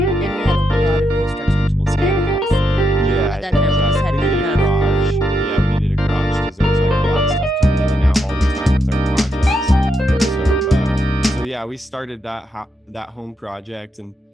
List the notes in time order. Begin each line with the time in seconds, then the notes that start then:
Already playing: G1 G4
0.07 A#3 D4 F4 A4
0.22 G4
0.38 A#4
0.45 G1 C5
0.70 A#3 D4 F4 A4 A#4
1.10 A#3 D4 F4 A#4
1.48 G1
1.86 A#3 D4 F4 A4
1.97 A#3 D4 F4 A4
2.02 G4
2.17 F4
2.27 G4
2.42 A#4
2.50 G1 A#3 D4 F4 A4 C5
2.78 G4
3.52 G1 A#3 D4 F4 A4 D5
3.69 D5
3.95 C5
4.17 A#3 D4 F4 A4
4.22 G4
4.33 F4
4.55 G1 G4
4.81 A#3 D4 F4 A4
5.21 A#3 D4 F4 A4
5.58 G1
5.98 A#3 D4 F4 C5
6.08 A#3 D4 F4 A4
6.60 G1 A#3 D4 F4 A4
6.64 A#4
6.91 C5
7.04 A#4
7.16 D5
7.31 F5
7.43 D#5
7.63 C2 A#3 D4 D#4 G4, kick, closed hi-hat
7.77 closed hi-hat
7.88 closed hi-hat
8.03 kick
8.15 snare, closed hi-hat
8.29 A#3 D4 D#4 G4, closed hi-hat
8.40 kick, snare, closed hi-hat
8.55 snare, closed hi-hat
8.66 C2, kick, closed hi-hat
8.81 closed hi-hat
8.92 A#3 D4 D#4 G4, closed hi-hat
9.06 closed hi-hat
9.17 snare, closed hi-hat
9.31 A#3 D4 D#4 G4, closed hi-hat
9.43 kick, open hi-hat
9.47 A#5
9.68 C2 G5, kick, closed hi-hat
9.83 closed hi-hat
9.88 F5
9.94 closed hi-hat
10.00 C5
10.08 A#3 D4 D#4 G4, kick, closed hi-hat
10.12 A#4
10.20 A#3 D4 D#4 G4, snare, closed hi-hat
10.24 G4
10.45 G4, kick, closed hi-hat
10.61 snare
10.71 C2 A#3 D4 D#4 G4, kick, closed hi-hat
10.86 closed hi-hat
10.98 closed hi-hat
11.23 snare, closed hi-hat
11.38 closed hi-hat